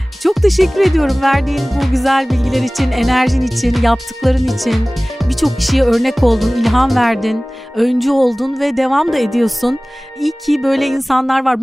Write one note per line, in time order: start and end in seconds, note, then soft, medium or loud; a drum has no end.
0.00 7.13 A#4 medium
0.00 7.13 A#5 medium
0.12 open hi-hat loud
0.12 tambourine medium
0.25 tambourine soft
0.36 kick loud
0.36 tambourine medium
0.36 tambourine soft
0.50 0.57 A#1 medium
0.50 open hi-hat medium
0.50 tambourine soft
0.61 0.69 C2 medium
0.61 0.72 D#4 medium
0.61 0.72 G4 medium
0.61 0.72 A#4 medium
0.61 0.72 C5 medium
0.61 0.72 F5 medium
0.61 cross-stick medium
0.61 open hi-hat loud
0.61 tambourine medium
0.74 0.83 D#4 medium
0.74 0.83 G4 medium
0.74 0.83 A#4 medium
0.74 0.83 C5 medium
0.74 0.83 D#5 medium
0.74 tambourine soft
0.84 kick loud
0.84 clap loud
0.84 tambourine soft
0.98 1.07 D#4 medium
0.98 1.07 G4 medium
0.98 1.07 A#4 medium
0.98 1.07 C5 medium
0.98 1.07 F5 medium
0.98 tambourine soft
1.09 1.18 C2 loud
1.09 open hi-hat loud
1.09 tambourine medium
1.23 1.39 D5 medium
1.23 tambourine soft
1.33 1.50 C2 medium
1.33 2.28 D#4 medium
1.33 2.28 G4 medium
1.33 2.28 A#4 medium
1.33 2.28 C5 medium
1.33 2.28 D5 medium
1.33 kick loud
1.33 tambourine soft
1.47 tambourine soft
1.57 1.66 C3 medium
1.57 1.66 F5 medium
1.57 open hi-hat loud
1.57 tambourine medium
1.71 1.78 C2 loud
1.71 1.78 F5 medium
1.71 tambourine soft
1.81 kick loud
1.81 cross-stick medium
1.81 clap loud
1.81 tambourine soft
2.06 open hi-hat loud
2.06 tambourine medium
2.20 tambourine soft
2.30 2.42 D#4 medium
2.30 2.42 G4 medium
2.30 2.41 A#4 medium
2.30 2.42 C5 medium
2.30 2.42 D5 loud
2.30 kick loud
2.30 tambourine medium
2.30 tambourine soft
2.44 2.50 G2 medium
2.44 2.59 D#4 medium
2.44 2.59 G4 medium
2.44 2.59 A#4 medium
2.44 2.59 C5 medium
2.44 2.59 D5 loud
2.44 tambourine soft
2.53 2.63 A#2 medium
2.53 open hi-hat loud
2.53 tambourine medium
2.67 3.08 F5 loud
2.67 tambourine soft
2.78 kick loud
2.78 clap loud
2.78 tambourine medium
2.78 tambourine soft
2.92 3.01 D#4 medium
2.92 3.01 G4 medium
2.92 3.01 A#4 medium
2.92 3.01 C5 medium
2.92 3.01 F5 loud
2.92 tambourine soft
3.03 3.11 A#1 loud
3.03 3.14 F4 medium
3.03 3.14 G#4 medium
3.03 3.14 A#4 medium
3.03 3.14 C5 medium
3.03 3.14 F5 medium
3.03 open hi-hat loud
3.03 tambourine medium
3.17 tambourine soft
3.26 3.43 A#1 medium
3.26 3.38 F4 medium
3.26 3.38 G#4 medium
3.26 3.38 A#4 medium
3.26 3.38 C5 medium
3.26 3.38 D#5 medium
3.26 kick loud
3.26 tambourine soft
3.41 tambourine soft
3.51 3.60 A#2 medium
3.51 open hi-hat loud
3.51 tambourine medium
3.64 3.71 A#1 loud
3.64 tambourine soft
3.75 kick loud
3.75 cross-stick medium
3.75 clap loud
3.75 tambourine medium
3.75 tambourine soft
3.99 open hi-hat loud
3.99 tambourine medium
4.13 tambourine soft
4.23 kick loud
4.23 tambourine medium
4.23 tambourine soft
4.37 4.44 F2 medium
4.37 open hi-hat medium
4.37 tambourine soft
4.47 4.56 G#2 medium
4.47 4.59 F4 medium
4.47 4.59 G#4 medium
4.47 4.59 A#4 medium
4.47 4.59 C5 medium
4.47 4.59 F5 medium
4.47 cross-stick medium
4.47 open hi-hat loud
4.47 tambourine medium
4.61 4.70 F4 medium
4.61 4.70 G#4 medium
4.61 4.70 A#4 medium
4.61 4.70 C5 medium
4.61 4.70 D#5 medium
4.61 tambourine soft
4.71 kick loud
4.71 clap loud
4.71 tambourine soft
4.86 4.95 F4 medium
4.86 4.95 G#4 medium
4.86 4.95 A#4 medium
4.86 4.95 C5 medium
4.86 4.95 F5 medium
4.86 tambourine soft
4.96 5.05 G#1 loud
4.96 open hi-hat loud
4.96 tambourine medium
5.09 5.28 D5 medium
5.09 tambourine soft
5.20 5.37 A#1 loud
5.20 6.15 F4 medium
5.20 6.15 G#4 medium
5.20 6.15 A#4 medium
5.20 6.15 C5 medium
5.20 6.15 D#5 medium
5.20 kick loud
5.20 tambourine soft
5.34 tambourine soft
5.45 5.53 A#2 medium
5.45 open hi-hat loud
5.45 tambourine medium
5.58 5.65 A#1 loud
5.58 tambourine soft
5.68 kick loud
5.68 cross-stick medium
5.68 clap loud
5.68 tambourine medium
5.68 tambourine soft
5.82 tambourine soft
5.92 open hi-hat loud
5.92 tambourine medium
6.06 6.13 D5 medium
6.06 tambourine soft
6.17 6.29 F4 medium
6.17 6.29 G#4 medium
6.17 6.29 A#4 medium
6.17 6.29 C5 medium
6.17 6.26 D5 medium
6.17 6.29 D#5 loud
6.17 kick loud
6.17 tambourine soft
6.31 6.39 F4 medium
6.31 6.39 G#4 medium
6.31 6.39 A#4 medium
6.31 6.39 C5 medium
6.31 6.39 D#5 loud
6.31 open hi-hat medium
6.31 tambourine soft
6.41 6.50 A#1 medium
6.41 6.53 F4 medium
6.41 6.53 G#4 medium
6.41 6.53 A#4 medium
6.41 6.53 C5 medium
6.41 6.90 C5 medium
6.41 6.53 D#5 loud
6.41 open hi-hat loud
6.41 tambourine medium
6.55 tambourine soft
6.65 6.83 F4 medium
6.65 6.83 G#4 medium
6.65 6.83 A#4 medium
6.65 6.83 C5 medium
6.65 6.83 D#5 medium
6.65 kick loud
6.65 clap loud
6.65 tambourine soft
6.79 tambourine soft
6.90 6.98 G#2 loud
6.90 7.01 F4 medium
6.90 7.01 G#4 medium
6.90 7.01 A#4 medium
6.90 7.01 C5 medium
6.90 7.01 F5 loud
6.90 open hi-hat loud
6.90 tambourine medium
7.03 cross-stick medium
7.03 tambourine soft
7.14 9.05 D#4 medium
7.14 9.05 G4 medium
7.14 9.05 A#4 medium
7.14 10.97 A#4 medium
7.14 9.05 C5 medium
7.14 9.05 D#5 medium
7.14 10.97 A#5 medium
9.08 10.74 D#4 medium
9.08 10.74 G4 medium
9.08 10.74 A#4 medium
9.08 10.74 C5 medium
9.08 10.74 D5 medium
10.77 10.97 F4 medium
10.77 10.97 G#4 medium
10.77 10.97 A#4 medium
10.77 10.97 C5 medium
10.77 10.97 D#5 medium